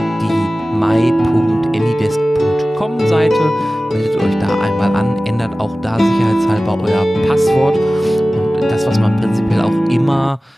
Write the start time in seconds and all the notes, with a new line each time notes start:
Already playing: A2 C#4
0.00 E3 E4
0.29 E4
0.59 E2
0.89 C#4
1.19 B2
1.49 C#3
1.79 D3 A4
2.11 A4
2.39 D4 F#4
2.99 A2 A4
3.31 B4
3.60 D4
3.91 A4
4.19 E2 G3 D4 G4
4.49 B4
4.79 G3
5.39 E2
5.98 G3 E4
6.28 D4
6.56 F#2 F#4
6.87 A4
7.15 D3 A3
7.47 G4
7.73 F#2 F#4
8.04 A3
8.33 D3
8.62 C#4
8.91 A2 G3
9.21 G3
9.50 E3 G3
10.11 E2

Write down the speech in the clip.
die my.anydesk.com Seite. Meldet euch da einmal an, ändert auch da sicherheitshalber euer Passwort. Und das, was man prinzipiell auch immer